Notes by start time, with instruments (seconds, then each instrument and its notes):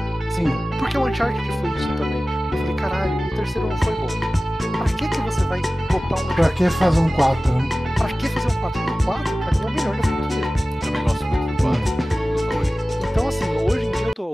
Already playing: fingered electric bass A1, nylon-string guitar A3 C#4 G4, clean electric guitar B4
0.21 clean electric guitar A4
0.44 fingered electric bass A1, nylon-string guitar A3 C#4 G4, clean electric guitar C#5
0.72 clean electric guitar A4
0.86 fingered electric bass A1, clean electric guitar G4
0.97 nylon-string guitar A3 C#4 G4
1.13 clean electric guitar A4
1.23 fingered electric bass C#2
1.39 clean electric guitar B4
1.49 nylon-string guitar A3 C#4 G4
1.65 clean electric guitar A4
1.75 fingered electric bass D2, nylon-string guitar A3 D4 F#4, clean electric guitar A4
1.89 fingered electric bass D2
2.01 nylon-string guitar D4 F#4, clean electric guitar B4
2.27 clean electric guitar A4
2.52 fingered electric bass D2, nylon-string guitar D4 F#4, clean electric guitar B4
2.79 clean electric guitar A4
2.92 fingered electric bass D2, clean electric guitar G#4
3.04 fingered electric bass C#2, nylon-string guitar D4 F#4
3.19 clean electric guitar A4
3.31 fingered electric bass B1
3.44 clean electric guitar B4
3.56 fingered electric bass A1, nylon-string guitar F#4
3.61 nylon-string guitar D4
3.70 clean electric guitar A4
3.82 fingered electric bass A1, nylon-string guitar E3 C#4 A4, clean electric guitar A4, muted nylon-string guitar stroke, kick, cross-stick, low agogo, shekere
3.97 fingered electric bass A1
4.08 nylon-string guitar C#4 A4, clean electric guitar B4, closed hi-hat, shekere
4.13 nylon-string guitar A3
4.22 cross-stick, low agogo
4.34 clean electric guitar A4, kick, shekere
4.60 fingered electric bass A1, nylon-string guitar A4, clean electric guitar C#5, closed hi-hat, shekere
4.64 nylon-string guitar A3 C#4
4.74 cross-stick, low agogo
4.86 clean electric guitar A4, kick, shekere
5.00 fingered electric bass A1, clean electric guitar G#4
5.12 nylon-string guitar C#4 A4, cross-stick, closed hi-hat, low agogo, shekere
5.16 nylon-string guitar A3
5.27 clean electric guitar A4
5.38 fingered electric bass F#1, kick, shekere
5.52 clean electric guitar B4
5.64 nylon-string guitar C#4 A4, cross-stick, closed hi-hat, low agogo, shekere
5.68 nylon-string guitar A3
5.79 clean electric guitar A4
5.89 fingered electric bass E1, nylon-string guitar E3 B3 C#4 G#4, clean electric guitar B4, kick, cross-stick, low agogo, shekere
6.03 fingered electric bass E1
6.16 nylon-string guitar B3 C#4 G#4, clean electric guitar C#5, closed hi-hat, shekere
6.30 cross-stick, low agogo
6.42 clean electric guitar B4, kick, shekere
6.68 fingered electric bass E1, nylon-string guitar B3 C#4 G#4, clean electric guitar C#5, closed hi-hat, shekere
6.81 cross-stick, low agogo
6.93 clean electric guitar A4, kick, shekere
7.07 fingered electric bass E1, clean electric guitar G#4
7.19 nylon-string guitar B3 C#4 G#4, cross-stick, closed hi-hat, low agogo, shekere
7.34 clean electric guitar A4
7.45 fingered electric bass E1, kick, shekere
7.59 clean electric guitar B4
7.71 nylon-string guitar C#4 G#4, cross-stick, closed hi-hat, low agogo, shekere
7.75 nylon-string guitar B3
7.86 clean electric guitar A4
7.96 fingered electric bass A1, nylon-string guitar E3 A3 C#4 G4, clean electric guitar A4, kick, cross-stick, low agogo, shekere
8.11 fingered electric bass A1
8.22 nylon-string guitar A3 C#4, clean electric guitar B4, muted nylon-string guitar stroke, closed hi-hat, shekere
8.36 cross-stick, low agogo
8.48 clean electric guitar A4, kick, shekere
8.74 fingered electric bass A1, nylon-string guitar A3 C#4 G4, clean electric guitar C#5, closed hi-hat
8.88 cross-stick, low agogo
9.00 clean electric guitar A4, kick, shekere
9.15 fingered electric bass A1, clean electric guitar G4
9.26 nylon-string guitar A3 C#4 G4, cross-stick, closed hi-hat, low agogo, shekere
9.41 clean electric guitar A4
9.52 fingered electric bass C#2, kick, shekere
9.68 clean electric guitar B4
9.77 nylon-string guitar A3 C#4 G4, cross-stick, closed hi-hat, low agogo, shekere
9.93 clean electric guitar A4
10.04 fingered electric bass D2, nylon-string guitar A3 D4 F#4, clean electric guitar A4, kick, cross-stick, low agogo, shekere
10.18 fingered electric bass D2
10.30 nylon-string guitar D4 F#4, clean electric guitar B4, closed hi-hat, shekere
10.43 cross-stick, low agogo
10.55 clean electric guitar A4, kick, shekere
10.81 fingered electric bass D2, nylon-string guitar D4, clean electric guitar B4, muted nylon-string guitar stroke, closed hi-hat, shekere
10.95 cross-stick, low agogo
11.07 clean electric guitar A4, kick, shekere
11.20 fingered electric bass D2, clean electric guitar G#4
11.32 nylon-string guitar D4 F#4, kick, low agogo
11.48 clean electric guitar A4
11.59 fingered electric bass D2, kick, shekere
11.72 clean electric guitar B4, snare
11.85 nylon-string guitar F#4, kick, low agogo, shekere
11.90 nylon-string guitar D4
11.99 clean electric guitar A4, snare
12.10 fingered electric bass A1, nylon-string guitar E3 C#4 A4, steel-string acoustic guitar E4 A4, clean electric guitar C#5, muted nylon-string guitar stroke, kick, cross-stick, low agogo, shekere
12.36 nylon-string guitar A3 C#4 A4, clean electric guitar A4, closed hi-hat, shekere
12.51 fingered electric bass A1, steel-string acoustic guitar G#4 B4, cross-stick, low agogo
12.63 clean electric guitar C#5, kick, shekere
12.78 clean electric guitar A4, shekere
12.88 nylon-string guitar A3 C#4 A4, closed hi-hat, shekere
13.01 fingered electric bass F#1, steel-string acoustic guitar A4 C#5, cross-stick, low agogo
13.07 shekere
13.16 clean electric guitar E4, kick, shekere
13.32 shekere
13.41 fingered electric bass A1, nylon-string guitar A3 C#4 A4, clean electric guitar A4, steel-string acoustic guitar A4 C#5, cross-stick, closed hi-hat, low agogo, shekere
13.58 shekere
13.68 clean electric guitar B4, kick, shekere
13.83 shekere
13.93 fingered electric bass B1, nylon-string guitar C#4 A4, clean electric guitar C#5, cross-stick, closed hi-hat, low agogo, shekere
13.98 nylon-string guitar A3
14.08 clean electric guitar B4